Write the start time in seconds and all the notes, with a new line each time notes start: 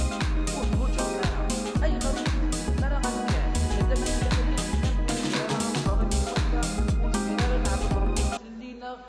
Already playing: G#3 C4 D#4 G4 F5 C6 D#6
0.11 F5, snare
0.21 D#4, kick, snare, clap, closed hi-hat, high conga
0.37 D#4
0.47 D#5, closed hi-hat, open hi-hat, low conga
0.62 A#1 G#4, snare, high conga
0.73 D#4, kick, open hi-hat
0.88 D#4
0.98 G#3 C4 D#4 F4 G4, closed hi-hat, open hi-hat, high conga
1.14 D#4
1.24 F1 G#4, kick, snare, clap, closed hi-hat
1.39 D#4
1.50 C5, closed hi-hat, open hi-hat, high conga
1.65 G#4, snare
1.75 G#1 G#3 A#3 B3 D#4 F#4 G#5 B5, kick, closed hi-hat
1.91 F#4, high conga
2.01 D#1 D#5, closed hi-hat, open hi-hat
2.16 F#5, snare
2.26 D#4, kick, snare, clap, closed hi-hat, high conga
2.42 D#4
2.52 D#5, closed hi-hat, open hi-hat, low conga
2.57 F#4
2.67 C#2 G#4, high conga
2.78 D#4, kick, closed hi-hat
2.93 D#4 B5
3.03 A#3 B3 D#4 F#4, closed hi-hat, open hi-hat, high conga
3.19 D#4
3.29 G#4, kick, snare, clap, closed hi-hat
3.45 D#4
3.55 D#2 B4, closed hi-hat, open hi-hat, high conga
3.70 G#1 G#4, snare
3.80 G#1 A#3 B3 D#4 F#4, kick, closed hi-hat
3.96 F#4, open hi-hat, high conga
4.06 D#1 D#5, snare, closed hi-hat, open hi-hat
4.21 F#5, kick, snare
4.32 D#4, kick, snare, clap, closed hi-hat, high conga
4.47 D#4
4.57 D#5, snare, closed hi-hat, open hi-hat, low conga
4.73 C#2 G#4, snare, high conga
4.83 D#4, kick, snare, closed hi-hat
4.98 D#4
5.09 A#3 B3 D#4 F4, snare, closed hi-hat, open hi-hat, high conga
5.16 snare, closed hi-hat
5.23 D#4, snare, closed hi-hat
5.30 snare, closed hi-hat
5.34 B4, snare, clap
5.49 A#3 B3 D#4 G#4 G#5, snare, closed hi-hat
5.60 G#4, closed hi-hat, open hi-hat, high conga
5.75 F#4, snare
5.85 F1 G#3 C4 D#4 G4 F5 D#6, kick, closed hi-hat
6.01 F4, high conga
6.06 F5
6.11 C2 G#4, closed hi-hat, open hi-hat
6.26 F5, snare
6.37 D#4, kick, snare, clap, closed hi-hat, high conga
6.52 D#4
6.63 D#5, closed hi-hat, open hi-hat, low conga
6.78 A#1 G#4, high conga
6.88 D#4, kick, closed hi-hat
7.04 D#4
7.13 G#3 C4 D#4 F4 G4 C6, closed hi-hat, open hi-hat, high conga
7.29 D#4
7.40 G#4, kick, snare, clap, closed hi-hat
7.55 D#4
7.65 C2 C5, closed hi-hat, open hi-hat, high conga
7.80 F1 G#4, snare
7.90 F1 G#3 C4 D#4 G4 D#5, kick, closed hi-hat
8.06 F4, high conga
8.16 C2 G#4, snare, closed hi-hat, open hi-hat
8.32 F5, snare